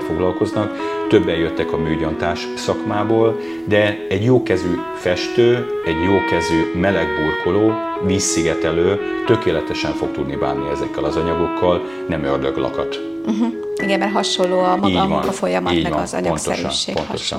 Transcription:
Already playing: F#4
0.00 D#4
0.26 E4
0.53 C#4
0.79 E4 G#4
1.05 D#4 E4
1.31 C#4 E4
1.58 B3 G#4
1.85 E4
2.11 A#3 F#4
2.36 B3
2.64 E4
3.16 G#4
3.43 E4
3.69 E4
3.97 G#4
4.24 E4
4.51 D#4 F#4
4.77 E4
5.04 E4 F#4
5.57 G#4
5.83 E4 A#4
6.10 E4
6.37 G#4
6.63 E4 G#4
6.90 F#4 A#4
7.44 E4 G#4
7.69 E4
7.96 G#4
8.23 E4
8.50 E4
8.75 G#4
9.00 E4 F#4
9.26 E4 F#4
9.52 D#4
9.80 E4
10.04 C#4
10.31 D#4 G#4
10.58 E4
10.84 D#4 E4
11.11 E4 G#4
11.37 E4
11.64 D#4 F#4
11.89 C#4
12.17 E4
12.71 G#4
12.98 E4
13.25 E4
13.52 G#4
13.79 E4 B6, frame drum
14.07 F#4
14.34 D#4
14.59 E4, frame drum

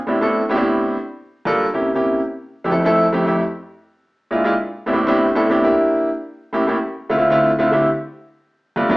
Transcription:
0.07 A2 B3 C4 D4 E4 G4
0.21 A2 B3 C4 D4 E4 A4
0.49 A2 B3 C4 D4 E4 G4
0.56 A2 B3 C4 D4 E4 G4
1.45 G2 A#3 D4 F4 A4
1.73 C3 A#3 C#4 E4 G4
1.94 C3 A#3 C#4 E4 G4
2.64 F2 A3 C4 E4 G4
2.71 F2 A3 C4 E4 A4
2.85 F2 A3 C4 E4 A4
3.13 F2 A3 C4 E4 G4
3.26 F2 A3 C4 E4 G4
4.31 A#2 G#3 D4 E4 F4
4.44 A#2 G#3 D4 E4 F4
4.86 A2 B3 C4 D4 E4 G4
4.93 A2 B3 C4 D4 E4 G4
5.07 A2 B3 C4 D4 E4 G4
5.35 A2 B3 C4 D4 E4 A4
5.49 A2 B3 C4 D4 E4 G4
5.63 A#3 D4 E4 G4
6.53 A2 A#3 C#4 E4 G4
6.67 A2 A#3 C#4 E4 G4
7.09 D3 A3 C4 E4 F4
7.17 D3 A3 C4 E4 F4
7.30 D3 A3 C4 E4 F4
7.59 D3 A3 C4 E4 F4
7.72 D3 A3 C4 E4 G4
8.76 G2 A3 B3 D4 F4
8.90 G2 A3 B3 D4 F4

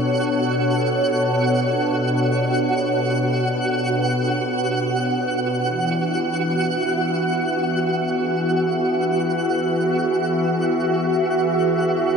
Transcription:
Already playing: B2 B3 D4 F#4 A4 C#5 F#5
5.63 E3
6.40 F#4
6.63 E5
8.03 G#4

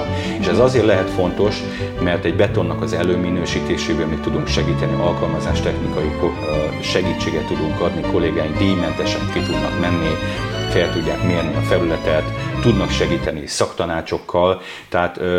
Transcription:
Already playing: F#2 E3 A3 C#4 D4 A4 D5 F#5
0.07 F#1 F#2 A4 D5
0.17 D4
0.23 F#1 F#2 G2 E4 A4
0.27 G3
0.32 D4
0.36 D5
0.40 G1 G2 D4 G4 D5
0.58 G1 G2 G4 D5
0.67 C#4
0.74 G1 G2 B3 G4 B4
0.92 G1 G2 D4 G4 D5
1.09 G1 G2 G4 D5
1.26 G1 G2 A3 G4 B4
1.43 G1 G2 B3 G4 B4 D5
1.61 G1 G2 G4 D5
1.78 G1 G2 G4 B4
1.96 G1 B2 G4 D5
2.12 G1 G4 D5
2.22 A2
2.29 G1 G2 A2 G4 B4
2.34 A3
2.38 C#4
2.43 A1 A3 E4 A4 C#5
2.47 A2 E4 C#5
3.30 D3
3.34 A3
3.38 F#4
3.43 F#4 A4
3.48 D2 F#4 D5
4.29 C#3
4.34 A3
4.38 E4
4.43 A4
4.47 C#2 A3 E4 A4 C#5 E5
5.32 E3
5.36 B3
5.40 E4
5.45 G4 B4
5.49 E1 E2 G3 B4 G5
5.82 D3 B3 B5
5.87 C4
5.91 F#4
5.96 F#4 A4 A5 C6
6.00 D2 A3 C4 F#4 C5
6.34 G2 D#4 D#6
6.39 D4
6.43 G4
6.48 G3 D4 A#4 D5
6.52 G1 D6
6.69 G1 C4 D4 D5 C6
6.86 G1 D4 D5
7.02 G1 A#3 D4 D5 A#5
7.19 G1 D4 D5
7.36 G1 A#3 D4 D5 A#5
7.52 G1 A3 D4 C5 D5 A5
7.69 G1 G3 D4 D5 G5
7.86 G1 D4 D5
8.02 G1 A#3 D4 A#4 D5 A#5
8.19 G1 D4 C5 D5
8.35 G1 G2 D4 D5
8.40 C4
8.45 G4
8.49 G1 C5 D#5 C6
8.53 G3 C4 D#4 C5
8.70 G1 D#4 C5
8.78 D4 D6
8.86 G1 D#4 C5 D#6
9.03 G1 D#4 C5
9.20 G1 D#4 C5
9.28 G4 G6
9.36 G1 D#4 F4 C5 F6
9.53 G1 D#4 C5 D#6
9.71 G1 D#4 C5
9.78 D4 D6
9.86 G1 D#4 C5 D#6
10.02 G1 D#4 C5 D#6
10.20 G1 D#4 C5
10.35 G1 A2 D#4 G4 C5 G6
10.40 C#4
10.44 E4
10.49 A1 E4 A4 C#5 F#6
10.53 A3 C#4 F#4
10.69 A1 E4 C#5
10.86 A1 E4 C#5
11.03 A1 E4 C#5 E6
11.19 A1 E4 C#5
11.36 A1 D#4 E4 C#5 D#6
11.52 A1 C#4 E4 C#5 C#6
11.69 A1 E4 C#5
11.86 A1 B3 E4 C#5 B5
12.03 A1 C#4 E4 C#5 C#6
12.20 A1 E4 C#5
12.36 A1 C3 E4 C#5 E6
12.40 C4
12.45 D#3
12.49 D#4 G4 C5
12.54 C2 D#3 G3 D#4 D#6
12.71 C2 D4 D#4 C5 D6
12.87 C2 D#4 C5
13.04 C2 C4 D#4 C5 C6
13.21 C2 D#4 C5

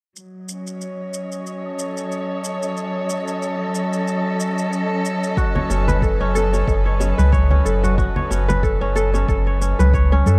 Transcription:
0.16 F#3 D#5, shaker
0.49 C#4, shaker
0.55 C#5
0.67 shaker
0.81 shaker
1.14 shaker
1.32 shaker
1.47 shaker
1.65 A4
1.79 shaker
1.97 shaker
2.12 shaker
2.44 shaker
2.63 shaker
2.77 shaker
3.10 shaker
3.28 shaker
3.42 shaker
3.75 shaker
3.93 shaker
4.08 shaker
4.40 shaker
4.58 shaker
4.73 shaker
5.05 shaker
5.23 shaker
5.37 F#4, kick, shaker
5.55 B4 C#5, low conga
5.70 F#1 C#4, high bongo, shaker
5.88 B4, high conga, low conga, shaker
6.02 A4, kick, shaker
6.20 F#1 C#4
6.35 A4, high bongo, shaker
6.53 C#4, high bongo, shaker
6.68 F#1 A4, kick, shaker
6.86 C#5
7.00 C#4, high bongo, shaker
7.18 C#2 B4, high conga, shaker
7.32 C#5, kick, shaker
7.51 C#4, low conga
7.65 F#1 A4, shaker
7.83 F#4, high conga, shaker
7.98 F#4, kick, shaker
8.16 C#5, low conga
8.30 F#1 C#4, high bongo, shaker
8.48 B4, high conga, low conga, shaker
8.63 A4, kick, shaker
8.81 F#1 C#4
8.95 A4, high bongo, shaker
9.14 C#4, high bongo, shaker
9.28 F#1 A4, kick, shaker
9.47 C#5
9.61 C#4, shaker
9.79 C#2 B4, high conga, shaker
9.94 C#5, kick, shaker
10.12 C#4, high conga
10.26 F#2 A4, high conga, shaker

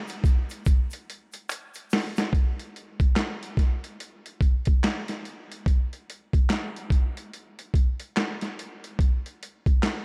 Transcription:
0.08 closed hi-hat, shaker
0.24 kick, closed hi-hat, shaker
0.50 closed hi-hat, shaker
0.65 kick, closed hi-hat, shaker
0.91 closed hi-hat, shaker
1.10 closed hi-hat
1.32 closed hi-hat, shaker
1.49 finger snap, closed hi-hat, shaker
1.74 closed hi-hat, shaker
1.90 snare, open hi-hat, shaker
2.16 snare, closed hi-hat, shaker
2.33 kick, closed hi-hat
2.59 closed hi-hat
2.76 closed hi-hat
3.00 kick, closed hi-hat
3.16 snare, clap, closed hi-hat
3.43 closed hi-hat
3.57 kick, snare, closed hi-hat
3.84 closed hi-hat
4.00 closed hi-hat
4.26 closed hi-hat
4.41 kick, closed hi-hat
4.65 kick, closed hi-hat
4.84 snare, clap, closed hi-hat
5.08 snare, closed hi-hat
5.25 closed hi-hat
5.52 closed hi-hat
5.66 kick, closed hi-hat
5.93 closed hi-hat
6.10 closed hi-hat
6.33 kick, closed hi-hat
6.50 snare, clap, closed hi-hat
6.76 closed hi-hat
6.90 kick, closed hi-hat
7.17 closed hi-hat
7.33 closed hi-hat
7.59 closed hi-hat
7.74 kick, closed hi-hat
8.00 closed hi-hat
8.17 snare, clap, closed hi-hat
8.41 snare, closed hi-hat
8.59 closed hi-hat
8.84 closed hi-hat
8.99 kick, closed hi-hat
9.26 closed hi-hat
9.43 closed hi-hat
9.66 kick, closed hi-hat
9.83 snare, clap, closed hi-hat

